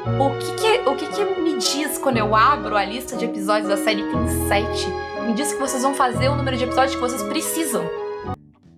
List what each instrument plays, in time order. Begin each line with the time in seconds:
0.05 double bass section A#1, cello section A#2, bassoon F#3, violin section F#4 F#5, clarinet F#4, french horn section A#4, oboe A#4, flute E6
0.58 bassoon F#3, french horn section G#4, flute E6
1.12 bassoon F#3, viola section F#3 E4, french horn section F#4, flute E6
1.63 bassoon F#3, clarinet E4, violin section E4 E5, oboe G#4, flute E6
2.14 double bass section B1, cello section B2, bassoon F#3, clarinet D#4, violin section D#4 D#5, oboe F#4, french horn section G#4, flute D#6
2.63 bassoon F#3, french horn section F#4, flute D#6
3.13 bassoon F#3, viola section F#3 D#4, french horn section D#4, flute D#6
3.64 bassoon F#3, clarinet F#4, violin section F#4 F#5, oboe A#4, flute D#6
3.89 clarinet A#4, violin section A#4 A#5, oboe C#5
4.12 cello section E2, bassoon G#3, french horn section E4, violin section G#4 G#5, clarinet G#4, flute C#6
4.16 double bass section E1, oboe C#5
4.62 bassoon G#3, french horn section F#4, flute C#6
5.14 viola section G#3 C#4, bassoon G#3, french horn section G#4, flute C#6
5.64 bassoon G#3, french horn section F#4, violin section B4 B5, clarinet B4, oboe D#5, flute C#6
6.14 double bass section E1, cello section E2, bassoon G#3, french horn section E4, clarinet C#5, violin section C#5 C#6, oboe E5, flute C#6
6.67 bassoon G#3, flute C#6
7.17 viola section G#3 C#4, bassoon G#3, french horn section G#4, flute C#6
7.44 clarinet B4, violin section B4 B5, oboe D#5
7.71 bassoon G#3, clarinet A#4, violin section A#4 A#5, oboe C#5, flute C#6
7.98 clarinet G#4, violin section G#4 G#5, oboe B4
8.26 double bass section F#1, cello section F#2, bassoon B3, violin section F#4 F#5, clarinet F#4, french horn section F#4, oboe B4, flute D#6